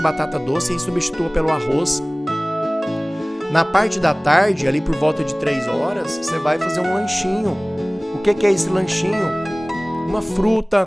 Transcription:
0.00 0.33 B2 medium
0.00 0.33 F#3 medium
0.00 0.33 D4 medium
0.00 0.33 F#4 medium
0.00 0.31 B4 medium
0.00 0.51 F#5 loud
0.32 0.56 D4 soft
0.32 0.56 F#4 soft
0.32 0.55 B4 soft
0.55 0.90 B2 medium
0.55 0.91 F#3 medium
0.55 0.91 D4 medium
0.55 0.89 F#4 medium
0.55 0.88 B4 medium
0.55 1.09 D5 medium
0.89 1.13 D4 soft
0.89 1.13 F#4 soft
0.89 1.12 B4 soft
1.13 1.48 A3 medium
1.13 1.48 D4 medium
1.13 1.47 F#4 medium
1.13 1.46 A4 medium
1.13 1.49 B4 medium
1.47 1.70 D4 soft
1.47 1.70 F#4 soft
1.47 1.70 A4 soft
1.47 2.01 A4 medium
1.70 2.28 D3 medium
1.70 2.29 A3 medium
1.70 2.28 D4 medium
1.70 2.28 F#4 medium
1.70 2.30 A4 medium
2.27 2.63 A2 medium
2.27 2.63 E3 medium
2.27 2.63 A3 medium
2.27 2.63 C#4 medium
2.27 2.62 E4 medium
2.27 2.62 A4 medium
2.27 2.82 E5 loud
2.63 2.86 A3 soft
2.63 2.86 C#4 soft
2.63 2.86 E4 soft
2.63 2.85 A4 medium
2.82 3.20 A2 medium
2.82 3.40 C#5 medium
2.87 3.21 E3 medium
2.87 3.21 A3 medium
2.87 3.21 C#4 medium
2.87 3.20 E4 medium
2.87 3.19 A4 medium
3.20 3.41 A3 soft
3.20 3.42 C#4 soft
3.20 3.43 E4 soft
3.20 3.43 A4 soft
3.41 3.77 F#3 medium
3.41 3.77 A3 medium
3.41 3.78 F#4 medium
3.41 3.74 A4 medium
3.45 3.77 A4 medium
3.75 4.00 A4 soft
3.75 4.29 C#5 medium
3.79 4.00 F#3 soft
3.79 4.00 A3 soft
3.79 4.01 F#4 soft
4.01 4.58 F#2 medium
4.01 4.58 C#3 medium
4.01 4.58 F#3 medium
4.01 4.58 A3 medium
4.01 4.59 F#4 medium
4.01 4.59 A4 medium
4.59 4.93 E3 medium
4.59 4.94 A3 medium
4.59 4.93 C#4 medium
4.59 4.92 A4 medium
4.93 5.14 A3 soft
4.93 5.15 C#4 soft
4.93 5.15 A4 medium
4.93 5.52 C#5 medium
5.15 5.50 E3 medium
5.15 5.50 A3 medium
5.15 5.50 C#4 medium
5.15 5.48 A4 medium
5.46 5.72 A4 medium
5.46 5.71 E5 medium
5.51 5.73 A3 soft
5.51 5.73 C#4 soft
5.68 6.07 E3 medium
5.68 6.04 B4 medium
5.73 6.07 B3 medium
5.73 6.07 E4 medium
5.73 6.06 G#4 medium
6.04 6.30 G#4 soft
6.04 6.27 C#5 medium
6.08 6.29 B3 soft
6.08 6.29 E4 soft
6.27 6.85 E3 medium
6.27 6.85 B3 medium
6.27 6.86 E4 medium
6.27 6.86 G#4 medium
6.27 6.64 D5 medium
6.61 6.84 E5 medium
6.84 7.20 F#2 medium
6.84 8.01 F#2 medium
6.84 7.21 C#3 medium
6.84 8.01 C#3 medium
6.84 7.21 F#3 medium
6.84 7.21 A3 medium
6.84 7.20 C#4 medium
6.84 7.20 A4 medium
6.84 7.39 F#5 medium
6.88 8.01 A3 medium
7.21 7.44 F#3 soft
7.21 7.44 A3 soft
7.21 7.44 C#4 soft
7.21 7.44 A4 soft
7.44 7.79 F#2 medium
7.44 7.79 C#3 medium
7.44 7.79 F#3 medium
7.44 7.79 A3 medium
7.44 7.78 C#4 medium
7.44 7.76 A4 medium
7.78 7.99 F#3 soft
7.78 7.98 A3 soft
7.78 7.99 C#4 soft
7.78 8.01 A4 medium
7.99 9.16 E3 medium
7.99 8.35 A3 medium
7.99 8.36 C#4 medium
7.99 8.36 E4 medium
7.99 8.35 A4 medium
8.03 9.16 A2 medium
8.03 9.16 C#4 medium
8.36 8.57 A3 soft
8.36 8.58 C#4 medium
8.36 8.58 E4 soft
8.36 8.58 A4 medium
8.58 9.16 A2 medium
8.58 9.14 E3 medium
8.58 9.15 A3 medium
8.58 9.16 C#4 medium
8.58 9.16 E4 medium
8.58 9.17 A4 medium
8.92 9.12 A5 medium
9.13 10.56 B2 medium
9.13 9.50 E3 medium
9.13 10.29 G#3 medium
9.13 9.51 G#3 medium
9.13 9.51 B3 medium
9.13 9.45 E5 medium
9.17 10.30 E2 medium
9.17 9.50 E4 medium
9.17 9.49 G#4 medium
9.45 9.69 G#5 medium
9.50 9.73 B3 soft
9.50 9.73 E4 soft
9.50 9.73 G#4 soft
9.69 10.25 B5 medium
9.74 10.08 E3 medium
9.74 10.08 G#3 medium
9.74 10.08 B3 medium
9.74 10.08 E4 medium
9.74 10.07 G#4 medium
10.08 10.30 B3 soft
10.08 10.30 E4 soft
10.08 10.30 G#4 medium
10.29 10.56 F#3 medium
10.29 10.56 D4 medium
10.29 10.56 F#4 medium
10.29 10.56 B4 medium

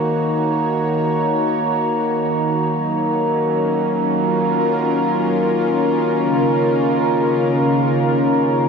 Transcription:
0.00 2.67 D#3 medium
0.00 8.69 D#3 medium
0.00 8.69 A#3 medium
0.00 3.85 D#4 medium
0.00 2.68 F#4 medium
0.00 3.76 C#5 medium
0.00 8.69 A#5 medium
2.70 6.22 F#3 medium
3.30 8.69 C#4 medium
4.12 8.69 F4 medium
4.28 8.69 A#4 medium
6.22 8.69 C#3 medium

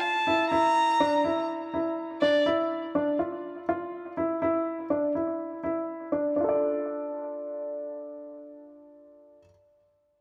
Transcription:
0.00 0.21 F4 medium
0.00 0.49 A5 medium
0.27 0.49 E4 medium
0.50 0.95 E4 medium
0.50 1.44 A#5 loud
1.00 1.22 D4 medium
1.24 1.68 E4 medium
1.74 2.17 E4 medium
2.21 2.44 D4 medium
2.21 2.44 D5 loud
2.46 2.90 E4 medium
2.95 3.17 D4 medium
3.19 3.63 F4 medium
3.69 4.12 F4 medium
4.17 4.39 E4 medium
4.42 4.85 E4 medium
4.90 5.12 D4 medium
5.15 5.58 E4 medium
5.64 6.07 E4 medium
6.12 6.34 D4 medium
6.36 9.37 D4 medium
6.41 9.41 F4 medium
6.41 9.45 A4 medium
6.49 9.49 D5 medium

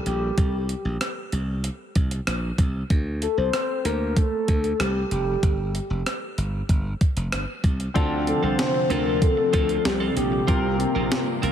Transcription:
0.06 0.30 A#1 medium
0.06 0.66 G4 medium
0.06 closed hi-hat medium
0.38 0.73 C2 medium
0.38 kick medium
0.38 closed hi-hat medium
0.69 closed hi-hat medium
0.85 0.97 A#1 medium
1.01 cross-stick loud
1.01 closed hi-hat medium
1.32 1.68 C2 medium
1.32 closed hi-hat medium
1.64 closed hi-hat medium
1.95 2.19 C2 medium
1.95 kick medium
1.95 closed hi-hat medium
2.11 closed hi-hat medium
2.27 2.51 A#1 medium
2.27 cross-stick loud
2.27 closed hi-hat medium
2.58 2.82 C2 medium
2.58 kick medium
2.58 closed hi-hat medium
2.90 3.26 D2 loud
2.90 kick loud
2.90 closed hi-hat medium
3.22 3.39 A4 medium
3.22 closed hi-hat medium
3.38 3.49 C2 medium
3.38 3.87 C5 loud
3.53 cross-stick loud
3.53 closed hi-hat medium
3.85 4.20 D2 medium
3.85 4.18 A#4 loud
3.85 closed hi-hat medium
4.17 4.82 A4 loud
4.17 kick medium
4.17 closed hi-hat medium
4.48 4.72 D2 medium
4.48 kick medium
4.48 closed hi-hat medium
4.64 closed hi-hat medium
4.80 5.03 C2 medium
4.80 5.11 G4 medium
4.80 cross-stick loud
4.80 closed hi-hat medium
5.11 5.35 F1 medium
5.11 5.71 G4 medium
5.11 closed hi-hat medium
5.43 5.78 G1 medium
5.43 kick loud
5.43 closed hi-hat medium
5.75 closed hi-hat medium
5.90 6.02 F1 medium
6.06 cross-stick loud
6.06 closed hi-hat medium
6.38 6.61 G1 medium
6.38 closed hi-hat medium
6.69 6.93 G1 medium
6.69 kick medium
6.69 closed hi-hat medium
7.01 muted slap bass stroke soft
7.01 kick medium
7.01 closed hi-hat medium
7.17 7.28 F1 medium
7.17 closed hi-hat medium
7.32 7.44 G1 medium
7.32 cross-stick loud
7.32 closed hi-hat medium
7.64 7.88 C2 medium
7.64 kick medium
7.64 closed hi-hat medium
7.80 closed hi-hat soft
7.94 8.31 D2 loud
7.94 11.52 C3 medium
7.94 8.86 D3 medium
7.94 10.46 F3 medium
7.94 10.44 C4 medium
7.94 8.24 C4 medium
7.94 10.46 C4 medium
7.94 10.44 D4 medium
7.94 10.46 D4 medium
7.94 10.44 F4 medium
7.94 8.25 F4 medium
7.94 8.25 A4 medium
7.94 10.45 A5 medium
7.94 kick medium
7.94 closed hi-hat medium
8.27 8.42 A4 medium
8.27 muted clean electric guitar stroke soft
8.27 closed hi-hat medium
8.43 8.55 C2 medium
8.43 8.57 C4 soft
8.43 8.58 F4 medium
8.43 8.58 A4 medium
8.43 8.92 C5 loud
8.58 muted clean electric guitar stroke soft
8.58 snare loud
8.58 closed hi-hat medium
8.74 muted clean electric guitar stroke soft
8.90 9.26 D2 medium
8.90 9.06 C4 medium
8.90 9.06 F4 medium
8.90 9.05 A4 medium
8.90 9.24 A#4 medium
8.90 closed hi-hat medium
9.06 9.20 C4 soft
9.06 9.21 F4 medium
9.06 9.22 A4 medium
9.22 9.87 A4 loud
9.22 muted clean electric guitar stroke soft
9.22 kick medium
9.22 closed hi-hat medium
9.37 muted clean electric guitar stroke soft
9.53 9.77 D2 medium
9.53 9.69 C4 medium
9.53 9.68 F4 medium
9.53 9.67 A4 medium
9.53 kick medium
9.53 closed hi-hat medium
9.69 9.84 C4 soft
9.69 9.84 F4 soft
9.69 9.85 A4 medium
9.69 closed hi-hat medium
9.85 10.09 C2 medium
9.85 10.17 G4 medium
9.85 muted clean electric guitar stroke soft
9.85 snare loud
9.85 closed hi-hat medium
10.00 10.15 C4 medium
10.00 10.16 F4 medium
10.00 10.16 A4 medium
10.16 10.40 A#1 medium
10.16 10.76 G4 medium
10.16 muted clean electric guitar stroke soft
10.16 closed hi-hat medium
10.32 muted clean electric guitar stroke soft
10.47 10.84 C2 loud
10.47 11.39 C3 medium
10.47 11.52 G3 medium
10.47 11.52 A#3 medium
10.47 11.52 C4 medium
10.47 10.77 C4 medium
10.47 11.52 F4 medium
10.47 10.77 F4 medium
10.47 11.52 G4 medium
10.47 10.78 A#4 medium
10.47 11.52 A#4 medium
10.47 kick loud
10.47 closed hi-hat medium
10.79 muted clean electric guitar stroke soft
10.79 closed hi-hat medium
10.95 11.07 A#1 medium
10.95 11.10 C4 medium
10.95 11.10 F4 medium
10.95 11.11 A#4 medium
11.12 snare loud
11.12 closed hi-hat medium
11.27 muted clean electric guitar stroke soft
11.42 11.52 C2 medium
11.42 11.52 C4 medium
11.42 11.52 F4 medium
11.42 11.52 A#4 medium
11.42 closed hi-hat medium

